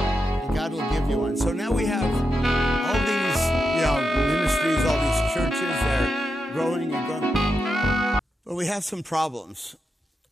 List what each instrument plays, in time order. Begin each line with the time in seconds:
Already playing: string section A3 E4, fm electric piano G#4 C#5
0.00 analog synth bass F#1, string section F#4 G#4
0.48 analog synth bass E1, fm electric piano A3 C#4 E4 G#4
0.78 string section A3 E4 F#4 G#4
0.90 analog synth bass F#1
1.09 fm electric piano A3 C#4 E4 G#4
1.22 analog synth bass A1
1.40 analog synth bass A1
1.69 analog synth bass F#1, fm electric piano A3 C#4 E4 G#4
1.77 fm electric piano A4
1.82 analog synth bass E1
2.00 analog synth bass E1, string section A3 E4 F#4 G#4
2.13 analog synth bass E1, fm electric piano B3 C#4 F#4 G#4
2.31 string section B3 C#4 E4 G#4
2.43 string section B3 C#4 E4 G#4, tenor saxophone B3
2.93 analog synth bass F#1, fm electric piano B3 C#4 F#4 G#4, tenor saxophone C#4
3.23 string section B3 C#4 E4 G#4
3.35 analog synth bass E1, tenor saxophone E4
3.54 fm electric piano B3 C#4 F#4 G#4
3.66 analog synth bass F#1
3.85 analog synth bass F#1
3.97 tenor saxophone D#4
4.15 analog synth bass G#1, fm electric piano B3 C#4 F#4 G#4
4.28 analog synth bass F#1
4.46 analog synth bass F#1
4.77 analog synth bass G#1, fm electric piano B3 C#4 F#4 B4
4.88 analog synth bass A1, string section A3 C#4 E4 F#4, tenor saxophone E4
5.38 analog synth bass F#1, fm electric piano B3 C#4 E4 F#4
5.51 tenor saxophone C#4
5.68 string section A3 C#4 E4 F#4
5.81 analog synth bass A1
5.99 fm electric piano B3 C#4 E4 F#4
6.60 fm electric piano B3 C#4 E4 F#4
6.91 string section A3 C#4 E4 F#4
7.21 string section A3 C#4 E4 F#4, fm electric piano B3 C#4 E4 F#4
7.33 analog synth bass G#1, string section G#3 B3 D#4 F#4, fm electric piano G#3 B3 D#4 F#4, tenor saxophone G#4, analog synth pad B4 F#5 G#5 D#6
7.66 tenor saxophone F#4
7.83 analog synth bass F#1, fm electric piano G#3 B3 D#4 F#4
7.95 analog synth bass G#1
8.13 analog synth bass G#1, string section G#3 B3 D#4 F#4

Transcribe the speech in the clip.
And God will give you one. So now we have all these, you know, ministries, all these churches that are growing and growing. But we have some problems